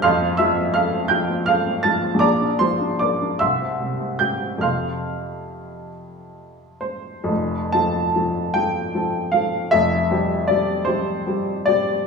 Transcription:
\new Staff \with { instrumentName = "Upright piano" } { \time 6/8 \key f \major \tempo 4. = 50 << { <f'' c''' f'''>8 <e'' e'''>8 <f'' f'''>8 <g'' g'''>8 <f'' f'''>8 <a'' a'''>8 | <d'' bes'' d'''>8 <c'' c'''>8 <d'' d'''>8 <e'' c''' e'''>4 <g'' g'''>8 | <f'' c''' f'''>4. r4 c''8~ | c''8 a''4 g''4 f''8 |
e''4 d''8 c''4 d''8 | } \\ { f,16 c'16 f16 c'16 a'16 c'16 f16 c'16 a'16 c'16 f16 c'16 | bes,,16 d'16 f16 d'16 bes'16 d'16 c,16 c'16 c16 c'16 g'16 c'16 | <f, c c' a'>2. | <f,, f,>8 <f c' a'>8 <f c' a'>8 <f c' a'>8 <f c' a'>8 <f c' a'>8 |
<f,, f,>8 <g c' g'>8 <g c' g'>8 <g c' g'>8 <g c' g'>8 <g c' g'>8 | } >> }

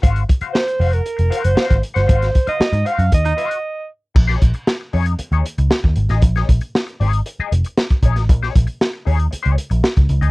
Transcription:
<<
  \new Staff \with { instrumentName = "Alto saxophone" } { \time 4/4 \key bes \minor \tempo 4 = 116 r4 c''8. bes'4 c''8 c''8 c''16~ | c''8. ees''8. f''8 ees''4. r8 | r1 | r1 |
r1 | }
  \new Staff \with { instrumentName = "Clean electric guitar" } { \time 4/4 \key bes \minor <ges' c'' f''>8 r16 <ges' c'' f''>16 r8 <ges' c'' f''>8 r8 <ges' c'' f''>8 <ges' c'' f''>8 r16 <ges' c'' ges''>16 | <ges' c'' f''>8 r16 <ges' c'' f''>16 r8 <ges' c'' f''>8 r8 <ges' c'' f''>8 r4 | r16 <ees' aes' des''>8 r8. <ees' aes' des''>8 r16 <ees' aes' des''>8 r4 <ees' aes' ees''>16~ | <ees' aes' ees''>16 <ees' aes' des''>8 r8. <ees' aes' des''>8 r16 <ees' aes' ees''>8 r8. <ees' aes' des''>8 |
r16 <ees' aes' des''>8 r8. <ees' aes' des''>8 r16 <ees' aes' des''>8 r4 <ees' aes' ees''>16 | }
  \new Staff \with { instrumentName = "Baritone saxophone" } { \time 4/4 \key bes \minor r1 | r2 r16 ees'16 r4. | r1 | r1 |
r1 | }
  \new Staff \with { instrumentName = "Picked electric bass" } { \clef bass \time 4/4 \key bes \minor aes,,8 r4 f,,8 r16 f,,16 r16 ges,,16 r16 aes,,16 r16 g,,16 | aes,,8 r8. aes,16 r16 ges,16 ees,8 r4. | bes,,8 bes,,16 r8. f,8 r16 ees,16 r16 des,16 r16 ees,16 aes,,16 a,,16 | bes,,8 bes,,16 r8. aes,,8 r8 f,,16 r8. bes,,16 a,,16 |
bes,,8 bes,,16 r8. ees,8 r16 des,16 r16 bes,,16 r16 des,16 des,16 d,16 | }
  \new DrumStaff \with { instrumentName = "Drums" } \drummode { \time 4/4 <hh bd>16 hh16 <hh bd>16 hh16 sn16 hh16 hho16 hh16 hh16 hh16 hh16 hh16 sn16 <hh bd>16 hh16 <hh sn>16 | <hh bd>16 <hh sn>16 <hh bd>16 hh16 sn16 hh16 hh16 hh16 <hh bd>16 hh16 hh16 hh16 r4 | <cymc bd>16 sn16 <hh bd>16 hh16 sn8 hho16 hh16 hh16 hh16 hh16 hh16 sn16 bd16 hh16 <hh sn>16 | <hh bd>16 <hh sn>16 <hh bd>16 hh16 sn16 hh16 hho16 hh16 hh8 hh16 hh16 sn16 <hh bd>16 <hh bd>16 <hh sn>16 |
<hh bd>16 sn16 <hh bd>16 hh16 sn8 hho16 hh16 hh16 hh16 hh16 hh16 sn16 <hh bd>16 hh16 hh16 | }
>>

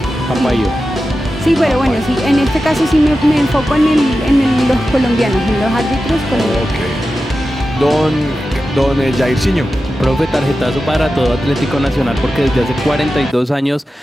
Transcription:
<<
  \new Staff \with { instrumentName = "Lead electric guitar" } { \time 4/4 \key g \lydian \tempo 4 = 198 <b' b''>8 <b' b''>8 <g' g''>8 <g' g''>4 <fis' fis''>8 <e' e''>8 <d' d''>8 | <e' e''>8 <e' e''>8 <d' d''>8 <g' g''>4 <fis' fis''>8 <g' g''>4 | <a' a''>8 <a' a''>8 <fis' fis''>8 r4 <a' a''>8 <b' b''>4 | <cis'' cis'''>8 <cis'' cis'''>8 <a' a''>8 r4 <fis' fis''>8 <g' g''>4 |
<a' a''>8 <a' a''>4 <g' g''>4 <g' g''>4 <e' e''>8 | <d' d''>8 <e' e''>4 <d' d''>4. r4 | <c' c''>4 <g' g''>8 <fis' fis''>8 <e' e''>8. <d' d''>8. <b b'>8 | <c' c''>8 <d' d''>2. r8 |
r4 <a' a''>4 <g' g''>4 <e' e''>4 | <f' f''>4 <d' d''>4 <b b'>4. r8 | <e' e''>4 <b' b''>8 <a' a''>8 <g' g''>8. <fis' fis''>8. <e' e''>8 | }
  \new Staff \with { instrumentName = "Distorted electric guitar" } { \clef bass \time 4/4 \key g \lydian <c g c'>2 <c g c'>2 | <g, d g>2 <g, d g>2 | <d, a, d>2 <d, a, d>2 | <a, e a>2 <a, e a>2 |
<c g c'>2 <c g c'>2 | <g, d g>2 <d, a, d>2 | <c g c'>4. <c g c'>8 <g, d g>4. <g, d g>8 | <f, c f>4. <g, d g>4. <g, d g>4 |
<c g c'>4. <c g c'>8 <g, d g>4. <g, d g>8 | <f, c f>4. <g, d g>4. <g, d g>4 | <c g c'>4. <c g c'>8 <g, d g>4. <g, d g>8 | }
  \new Staff \with { instrumentName = "Distorted electric guitar" } { \clef bass \time 4/4 \key g \lydian r1 | r1 | <d, a, d>8 <d, a, d>8 <d, a, d>8 <d, a, d>8 <d, a, d>8 <d, a, d>8 <d, a, d>8 <d, a, d>8 | <a, e a>8 <a, e a>8 <a, e a>8 <a, e a>8 <a, e a>8 <a, e a>8 <a, e a>8 <a, e a>8 |
<c g c'>8 <c g c'>8 <c g c'>8 <c g c'>8 <c g c'>8 <c g c'>8 <c g c'>8 <c g c'>8 | <g, d g>8 <g, d g>8 <g, d g>8 <g, d g>8 <d, a, d>8 <d, a, d>8 <d, a, d>8 <d, a, d>8 | r1 | r1 |
r1 | r1 | <c g c' e' g' c''>2 <g, d g b d' g'>2 | }
  \new Staff \with { instrumentName = "Overdriven electric guitar" } { \clef bass \time 4/4 \key g \lydian <c g c'>4. <c g c'>2~ <c g c'>8 | <g, d g>4. <g, d g>2~ <g, d g>8 | <d, a, d>4. <d, a, d>2~ <d, a, d>8 | <a, e a>4. <a, e a>2~ <a, e a>8 |
<c g c'>4. <c g c'>2~ <c g c'>8 | <g, d g>4. <g, d g>8 <d, a, d>4. <d, a, d>8 | <c g c'>4. <c g c'>8 <g, d g>4. <g, d g>8 | <f, c f>4. <g, d g>4. <g, d g>4 |
<c g c'>4. <c g c'>8 <g, d g>4. <g, d g>8 | <f, c f>4. <g, d g>4. <g, d g>4 | <c g c'>4. <c g c'>8 <g, d g>4. <g, d g>8 | }
  \new Staff \with { instrumentName = "Picked electric bass" } { \clef bass \time 4/4 \key g \lydian c,8 c,8 c8 c,8 c,8 c,8 fis,,4 | g,,8 g,,8 g,8 g,,8 g,,8 g,,8 g,,4 | d,,8 d,,8 d,8 d,,8 d,,8 d,,8 b,,4 | a,,8 a,,8 a,8 a,,8 a,,8 a,,8 a,,4 |
c,8 c,8 c8 c,8 c,8 c,8 c,4 | g,,8 g,,8 g,8 g,,8 d,,8 d,,8 b,,4 | c,8 c,8 c,8 fis,,8 g,,8 b,,8 g,,8 fis,,8 | f,,8 f,,8 a,,8 g,,8 g,,8 g,,8 g,,8 b,,8 |
c,8 c,8 c,8 fis,,8 g,,8 b,,8 g,,8 e,8 | f,,8 f,,8 f,,8 g,,8 g,,8 g,,8 g,,8 g,,8 | c,8 c,8 c,8 fis,,8 g,,8 b,,8 g,,8 e,8 | }
  \new DrumStaff \with { instrumentName = "Drums" } \drummode { \time 4/4 <hho bd>4 <hho sn>8 bd8 <hho bd>4 <hho sn>8 bd8 | <hho bd>4 <hho sn>8 bd8 <hho bd>4 <hho sn>8 sn8 | <cymc hho bd>4 <hho sn>8 bd8 <hho bd>4 <hho sn>8 bd8 | <hho bd>4 <hho sn>8 bd8 <hho bd>4 <hho sn>8 bd8 |
<hho bd>4 <hho sn>8 bd8 <hho bd>4 <hho sn>8 bd8 | <hho bd>4 <hho sn>8 bd8 <hho bd>4 sn8 sn8 | <cymc bd>4 <cymc bd>4 <cymc sn>4 cymc4 | <cymc bd>4 <cymc bd>4 <cymc sn>4 <cymc bd>4 |
<cymc bd>4 <cymc bd>4 <cymc sn>4 cymc4 | <cymc bd>4 <cymc bd>4 <cymc sn>4 <cymc bd>4 | <cymc bd>4 <cymc bd>4 <cymc sn>4 cymc4 | }
>>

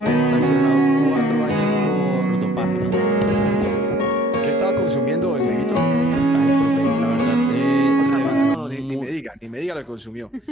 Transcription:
<<
  \new Staff \with { instrumentName = "Steel-string acoustic guitar" } { \time 4/4 \key b \major \tempo 4 = 84 << { <fis dis' fis' b'>4 fis'8 <dis' fis'>8 b'2 | <fis' ais' cis''>4 cis''8 <ais' cis''>8 cis''2 | cis''4 cis''8 <gis' cis''>8 cis''2 | } \\ { b,2.~ b,8 fis8 | fis2.~ fis8 fis'8 | e2.~ e8 e'8 | } >> }
  \new Staff \with { instrumentName = "Steel-string acoustic guitar" } { \time 4/4 \key b \major dis8 <b cis' fis'>4. <b cis' fis'>2 | ais8 <ais cis' gis'>8 ais4 <ais cis' gis'>2 | e8 <gis cis' gis'>8 gis4 <gis cis' gis'>2 | }
  \new Staff \with { instrumentName = "Cello" } { \time 4/4 \key b \major b8 cis'4 ais8 gis8 fis4 fis8 | gis4. r2 gis8 | b8 cis'4 ais8 b8 cis'4 cis'8 | }
>>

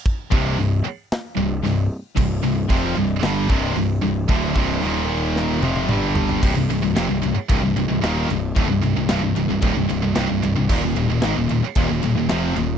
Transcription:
<<
  \new Staff \with { instrumentName = "Distorted electric guitar" } { \clef bass \time 4/4 \key c \minor \tempo 4 = 113 r8 <c, g, c>8 <c, g,>8 r4 <c, g,>8 <c, g,>8 r8 | <c, g,>8 <c, g,>8 <f, c f>8 <c, g,>8 <g, d g>8 <c, g, c>8 <c, g,>8 <c, g,>8 | <d, a, d>8 <c, g, c>8 <ees, bes, ees>4. <f, c f>8 <g, d g>4 | <c, g,>16 <c, g,>16 <c, g,>16 <c, g,>16 <f, c>16 <c, g,>16 <c, g,>16 r16 <c, g,>16 <c, g,>16 <c, g,>16 <c, g,>16 <ees, bes, ees>8 <c, g,>8 |
<d, a,>16 <c, g,>16 <c, g,>16 <c, g,>16 <c, g,>16 <c, g,>16 <c, g,>16 <c, g,>16 <d, a,>16 <c, g,>16 <c, g,>16 <c, g,>16 <c, g,>16 <c, g,>16 <c, g,>16 <c, g,>16 | <ees, bes,>16 <ees, bes,>16 <ees, bes,>16 <ees, bes,>16 <aes, ees>16 <ees, bes,>16 <ees, bes,>16 r16 <ees, bes,>16 <ees, bes,>16 <ees, bes,>16 <ees, bes,>16 <f, c f>8 <ees, bes,>8 | }
  \new Staff \with { instrumentName = "Distorted electric guitar" } { \clef bass \time 4/4 \key c \minor r8 <c, g, c>8 <c, g,>8 r4 <c, g,>8 <c, g,>8 r8 | <c, g,>8 <c, g,>8 <f, c f>8 <c, g,>8 <g, d g>8 <c, g, c>8 <c, g,>8 <c, g,>8 | <d, a, d>8 <c, g, c>8 <ees, bes, ees>4. <f, c f>8 <g, d g>4 | <c, g,>16 <c, g,>16 <c, g,>16 <c, g,>16 <f, c>16 <c, g,>16 <c, g,>16 r16 <c, g,>16 <c, g,>16 <c, g,>16 <c, g,>16 <ees, bes, ees>8 <c, g,>8 |
<d, a,>16 <c, g,>16 <c, g,>16 <c, g,>16 <c, g,>16 <c, g,>16 <c, g,>16 <c, g,>16 <d, a,>16 <c, g,>16 <c, g,>16 <c, g,>16 <c, g,>16 <c, g,>16 <c, g,>16 <c, g,>16 | <ees, bes,>16 <ees, bes,>16 <ees, bes,>16 <ees, bes,>16 <aes, ees>16 <ees, bes,>16 <ees, bes,>16 r16 <ees, bes,>16 <ees, bes,>16 <ees, bes,>16 <ees, bes,>16 <f, c f>8 <ees, bes,>8 | }
  \new Staff \with { instrumentName = "Overdriven electric guitar" } { \clef bass \time 4/4 \key c \minor r8 <c, g, c>8 <c, g,>8 r4 <c, g,>8 <c, g,>8 r8 | <c, g,>8 <c, g,>8 <f, c f>8 <c, g,>8 <g, d g>8 <c, g, c>8 <c, g,>8 <c, g,>8 | <d, a, d>8 <c, g, c>8 <ees, bes, ees>4. <f, c f>8 <g, d g>4 | <c, g,>16 <c, g,>16 <c, g,>16 <c, g,>16 <f, c>16 <c, g,>16 <c, g,>16 r16 <c, g,>16 <c, g,>16 <c, g,>16 <c, g,>16 <ees, bes, ees>8 <c, g,>8 |
<d, a,>16 <c, g,>16 <c, g,>16 <c, g,>16 <c, g,>16 <c, g,>16 <c, g,>16 <c, g,>16 <d, a,>16 <c, g,>16 <c, g,>16 <c, g,>16 <c, g,>16 <c, g,>16 <c, g,>16 <c, g,>16 | <ees, bes,>16 <ees, bes,>16 <ees, bes,>16 <ees, bes,>16 <aes, ees>16 <ees, bes,>16 <ees, bes,>16 r16 <ees, bes,>16 <ees, bes,>16 <ees, bes,>16 <ees, bes,>16 <f, c f>8 <ees, bes,>8 | }
  \new Staff \with { instrumentName = "Picked electric bass" } { \clef bass \time 4/4 \key c \minor r8 c,,8 c,,8 r4 c,,8 c,,8 r8 | c,,8 c,,8 f,,8 c,,8 g,,8 c,,8 c,,8 c,,8 | d,,8 c,,8 ees,,4. f,,8 g,,4 | c,,16 c,,16 c,,16 c,,16 f,,16 c,,16 c,,16 r16 c,,16 c,,16 c,,16 c,,16 ees,,8 c,,8 |
d,,16 c,,16 c,,16 c,,16 c,,16 c,,16 c,,16 c,,16 d,,16 c,,16 c,,16 c,,16 c,,16 c,,16 c,,16 c,,16 | ees,,16 ees,,16 ees,,16 ees,,16 aes,,16 ees,,16 ees,,16 r16 ees,,16 ees,,16 ees,,16 ees,,16 f,,8 ees,,8 | }
  \new DrumStaff \with { instrumentName = "Drums" } \drummode { \time 4/4 bd8 bd8 hho4 <hho sn>4 <hho sn>4 | <cymc bd>4 <hho bd>4 <hho sn>8 bd8 hho4 | <hho bd>8 bd8 hho4 sn8 tommh16 tommh16 toml8 tomfh16 tomfh16 | <cymc bd>8 cymr8 <cymr sn>8 cymr8 <bd cymr>8 cymr8 <cymr sn>8 cymr8 |
<bd cymr>8 cymr8 <cymr sn>8 cymr8 <bd cymr>8 cymr8 <cymr sn>8 cymr8 | <cymc bd>8 cymr8 <cymr sn>8 cymr8 <bd cymr>8 cymr8 <cymr sn>8 cymr8 | }
>>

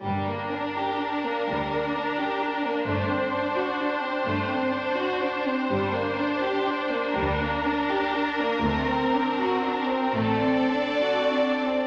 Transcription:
<<
  \new Staff \with { instrumentName = "Violin section" } { \time 6/8 \key g \minor \tempo 4. = 41 bes'2. | c''2.~ | c''4. bes'4.~ | bes'4. <a' d''>4. | }
  \new Staff \with { instrumentName = "Viola section" } { \time 6/8 \key g \minor d'2.~ | d'2. | d'2. | c'2. | }
  \new Staff \with { instrumentName = "Violin section" } { \time 6/8 \key g \minor g16 bes16 d'16 g'16 d'16 bes16 g16 bes16 d'16 g'16 d'16 bes16 | a16 c'16 d'16 fis'16 d'16 c'16 a16 c'16 d'16 fis'16 d'16 c'16 | g16 bes16 d'16 g'16 d'16 bes16 g16 bes16 d'16 g'16 d'16 bes16 | a16 c'16 d'16 fis'16 d'16 c'16 a16 c'16 d'16 fis'16 d'16 c'16 | }
  \new Staff \with { instrumentName = "Cello section" } { \clef bass \time 6/8 \key g \minor g,4. d,4. | g,4. g,4. | g,4. d,4. | d,4. a,4. | }
  \new Staff \with { instrumentName = "Double bass section" } { \clef bass \time 6/8 \key g \minor g,,4. d,4. | g,,4. g,,4. | g,,4. d,4. | d,4. a,,4. | }
>>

